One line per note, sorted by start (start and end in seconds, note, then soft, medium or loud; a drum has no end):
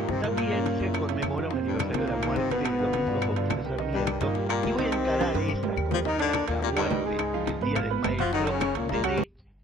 0.00 0.12 A#2 medium
0.00 0.19 D#3 medium
0.00 0.12 A#3 medium
0.00 0.19 D#4 medium
0.00 0.19 G4 medium
0.09 0.75 G2 medium
0.09 0.23 C3 medium
0.09 0.24 C4 loud
0.09 high bongo medium
0.09 low bongo medium
0.09 high conga medium
0.23 0.47 A#2 medium
0.23 1.33 A#2 medium
0.23 0.47 A#3 medium
0.23 1.34 A#3 loud
0.23 0.47 A#4 medium
0.23 high bongo soft
0.23 high conga medium
0.23 high timbale medium
0.37 high bongo medium
0.37 high conga soft
0.37 high timbale medium
0.37 claves medium
0.52 0.75 C#3 medium
0.52 0.75 C#4 medium
0.52 0.76 F4 medium
0.52 high bongo soft
0.52 high conga soft
0.66 high bongo medium
0.66 high conga medium
0.66 high timbale medium
0.80 1.20 F#2 medium
0.80 1.04 C#3 medium
0.80 1.04 C#4 medium
0.80 1.04 E4 medium
0.80 high bongo soft
0.80 high conga soft
0.94 high bongo medium
0.94 high conga soft
0.94 high timbale medium
0.94 claves medium
1.08 1.32 C#3 medium
1.08 1.32 C#4 medium
1.08 1.32 E4 medium
1.08 high bongo soft
1.08 high conga soft
1.08 high timbale medium
1.22 1.88 F2 medium
1.22 high bongo medium
1.22 low bongo medium
1.22 high conga medium
1.22 high timbale medium
1.22 claves medium
1.38 1.49 D#3 medium
1.38 1.49 D#4 medium
1.38 1.49 F4 medium
1.38 high conga medium
1.51 1.75 C3 medium
1.51 1.75 C4 medium
1.51 1.75 C5 medium
1.51 high bongo medium
1.51 high conga soft
1.65 1.97 G2 medium
1.65 1.96 G3 medium
1.65 high bongo soft
1.65 high conga soft
1.79 1.92 D#3 medium
1.79 1.92 D#4 medium
1.79 1.92 F4 medium
1.79 high bongo medium
1.79 high conga medium
1.79 high timbale medium
1.79 claves medium
1.93 2.33 C2 medium
1.93 2.38 A#2 medium
1.93 2.06 C3 medium
1.93 2.38 A#3 loud
1.93 2.06 C4 medium
1.93 2.06 C5 medium
1.93 high conga medium
1.93 high timbale medium
2.08 2.20 D#3 medium
2.08 2.20 D#4 medium
2.08 2.21 F4 medium
2.08 high bongo medium
2.08 high conga soft
2.22 2.46 D#3 medium
2.22 2.46 D#4 medium
2.22 2.47 F4 medium
2.22 high bongo soft
2.22 high conga soft
2.22 high timbale medium
2.22 claves medium
2.35 3.01 G1 medium
2.35 2.53 C3 medium
2.35 2.53 C4 loud
2.35 high bongo medium
2.35 low bongo medium
2.35 high conga medium
2.50 2.74 B2 medium
2.50 3.65 B2 medium
2.50 2.74 B3 medium
2.50 3.65 B3 loud
2.50 2.75 B4 medium
2.50 high bongo soft
2.50 high conga medium
2.50 high timbale medium
2.65 high bongo medium
2.65 high conga soft
2.65 high timbale medium
2.65 claves medium
2.79 3.03 D3 medium
2.79 3.03 D4 medium
2.79 3.03 F4 medium
2.79 high bongo soft
2.79 high conga soft
2.93 high bongo medium
2.93 high conga medium
2.93 high timbale medium
3.07 3.47 G2 medium
3.07 3.31 D3 medium
3.07 3.31 D4 medium
3.07 3.31 F4 medium
3.07 high bongo soft
3.07 high conga soft
3.22 high bongo medium
3.22 high conga soft
3.22 high timbale medium
3.22 claves medium
3.36 3.60 D3 medium
3.36 3.60 D4 medium
3.36 3.60 F4 medium
3.36 high bongo soft
3.36 high conga soft
3.36 high timbale medium
3.50 4.15 C2 medium
3.50 high bongo medium
3.50 low bongo medium
3.50 high conga medium
3.50 high timbale medium
3.50 low timbale medium
3.50 claves medium
3.65 3.77 G3 medium
3.65 3.77 G4 medium
3.65 3.77 A#4 medium
3.65 high conga medium
3.79 4.02 D#3 medium
3.79 4.02 D#4 medium
3.79 4.02 D#5 medium
3.79 high bongo medium
3.79 high conga soft
3.93 4.22 G2 medium
3.93 4.23 G3 medium
3.93 high bongo soft
3.93 high conga soft
4.07 4.19 G3 medium
4.07 4.19 G4 medium
4.07 4.19 A#4 medium
4.07 high bongo medium
4.07 high conga medium
4.07 high timbale medium
4.07 claves medium
4.21 4.61 G2 medium
4.21 4.48 A#2 medium
4.21 4.33 D#3 medium
4.21 4.48 A#3 medium
4.21 4.33 D#4 medium
4.21 4.33 D#5 medium
4.21 high conga medium
4.21 high timbale medium
4.35 4.47 G3 medium
4.35 4.47 G4 medium
4.35 4.48 A#4 medium
4.35 high bongo medium
4.49 4.79 A#2 medium
4.49 4.73 G3 medium
4.49 4.79 A#3 medium
4.49 4.73 G4 medium
4.49 4.73 A#4 medium
4.49 high bongo soft
4.49 high conga soft
4.49 high timbale medium
4.49 claves medium
4.63 5.29 C2 medium
4.63 high bongo medium
4.63 low bongo medium
4.63 high conga medium
4.77 5.77 C3 medium
4.77 5.01 D#3 medium
4.77 5.77 C4 loud
4.77 5.01 D#4 medium
4.77 5.02 D#5 medium
4.77 high bongo soft
4.77 high conga medium
4.77 high timbale medium
4.92 high bongo medium
4.92 high conga soft
4.92 high timbale medium
4.92 claves medium
5.06 5.30 G3 medium
5.06 5.30 G4 medium
5.06 5.30 A#4 medium
5.06 high bongo soft
5.06 high conga soft
5.21 high bongo medium
5.21 high conga medium
5.21 high timbale medium
5.34 5.74 G2 medium
5.34 5.58 G3 medium
5.34 5.58 G4 medium
5.34 5.59 A#4 medium
5.34 high bongo medium
5.34 high conga soft
5.34 high timbale medium
5.48 high bongo medium
5.48 high conga soft
5.48 claves medium
5.63 5.87 G3 medium
5.63 5.86 G4 medium
5.63 5.87 A#4 medium
5.63 low bongo medium
5.63 high conga soft
5.63 low timbale medium
5.76 6.42 D#2 medium
5.76 high conga medium
5.76 claves medium
5.91 5.99 F3 medium
5.91 6.04 G3 medium
5.91 5.98 F4 medium
5.91 6.04 G4 medium
5.91 6.04 A#4 medium
5.91 low bongo medium
5.91 high conga medium
5.91 low timbale medium
6.05 6.29 D#3 medium
6.05 6.20 D#3 medium
6.05 6.19 D#4 loud
6.05 6.29 D#4 medium
6.05 6.29 D#5 medium
6.05 high bongo medium
6.20 6.47 D3 medium
6.20 6.46 D4 loud
6.20 high bongo soft
6.20 high conga soft
6.20 high timbale medium
6.33 6.57 A#3 medium
6.33 6.58 A#4 medium
6.33 6.58 A#5 medium
6.33 high bongo medium
6.33 high conga medium
6.33 high timbale medium
6.33 low timbale medium
6.33 claves medium
6.48 6.88 D#2 medium
6.48 6.62 A#2 medium
6.48 6.61 A#3 medium
6.48 high bongo soft
6.48 high conga soft
6.48 high timbale medium
6.62 6.69 A#2 medium
6.62 6.75 G3 medium
6.62 6.68 A#3 medium
6.62 6.75 G4 medium
6.62 6.75 G5 medium
6.62 high bongo medium
6.62 high conga soft
6.77 7.07 G2 medium
6.77 7.01 D#3 medium
6.77 7.07 G3 medium
6.77 7.01 D#4 medium
6.77 7.01 D#5 medium
6.77 high conga soft
6.77 high timbale medium
6.77 claves medium
6.90 7.56 C#2 medium
6.90 high bongo soft
6.90 low bongo medium
6.90 high conga medium
6.90 low timbale medium
7.05 7.62 G#2 medium
7.05 7.62 G#3 medium
7.05 7.29 G#3 medium
7.05 7.29 G#4 medium
7.05 7.29 G#5 medium
7.05 high bongo soft
7.05 high conga soft
7.19 high bongo medium
7.19 high conga soft
7.19 high timbale medium
7.19 claves medium
7.33 7.57 F3 medium
7.33 7.57 F4 medium
7.33 7.57 F5 medium
7.33 high bongo soft
7.33 high conga soft
7.47 high bongo medium
7.47 high conga medium
7.47 high timbale medium
7.47 low timbale medium
7.61 8.01 G#1 loud
7.61 7.73 B3 medium
7.61 7.74 B4 medium
7.61 7.74 B5 medium
7.61 high bongo soft
7.61 high conga soft
7.76 7.88 F4 medium
7.76 7.88 F5 medium
7.76 7.88 F6 medium
7.76 high bongo medium
7.76 high conga soft
7.76 low conga medium
7.76 high timbale medium
7.76 claves medium
7.90 8.14 B3 medium
7.90 8.14 B4 medium
7.90 8.14 B5 medium
7.90 high conga soft
8.04 8.70 F#1 medium
8.04 high bongo soft
8.04 low bongo medium
8.04 high conga medium
8.04 high timbale loud
8.04 low timbale medium
8.04 claves medium
8.18 8.32 F3 medium
8.18 8.33 F4 loud
8.18 8.31 F#4 medium
8.18 8.31 F#5 medium
8.18 8.31 F#6 medium
8.18 high bongo soft
8.18 high conga medium
8.18 high timbale medium
8.33 8.49 D#3 medium
8.33 8.57 F#3 medium
8.33 8.50 D#4 loud
8.33 8.57 F#4 medium
8.33 8.57 F#5 medium
8.33 high bongo medium
8.33 high conga soft
8.47 8.76 C#3 medium
8.47 8.76 C#4 loud
8.47 high bongo soft
8.47 high conga soft
8.47 high timbale medium
8.61 8.85 C#4 medium
8.61 8.85 C#5 medium
8.61 8.85 C#6 medium
8.61 high bongo medium
8.61 high conga loud
8.61 high timbale loud
8.61 low timbale medium
8.61 claves medium
8.75 9.15 C#2 medium
8.75 8.90 A#2 medium
8.75 8.90 A#3 medium
8.75 high bongo soft
8.75 high conga soft
8.75 high timbale medium
8.89 9.07 A#2 medium
8.89 9.01 A#3 medium
8.89 9.07 A#3 medium
8.89 9.02 A#4 medium
8.89 9.02 A#5 medium
8.89 high bongo medium
8.89 high conga soft
9.04 9.24 F#2 medium
9.04 9.24 F#3 medium
9.04 9.24 F#4 medium
9.04 9.24 F#5 medium
9.04 high conga soft
9.04 high timbale loud
9.04 claves medium
9.17 9.24 D#2 medium
9.17 high bongo soft
9.17 low bongo medium
9.17 high conga medium
9.17 low timbale medium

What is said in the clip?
también se conmemora un aniversario de la muerte de Domingo Faustino Sarmiento y voy a encarar esa columna, la muerte, el Día del Maestro, desde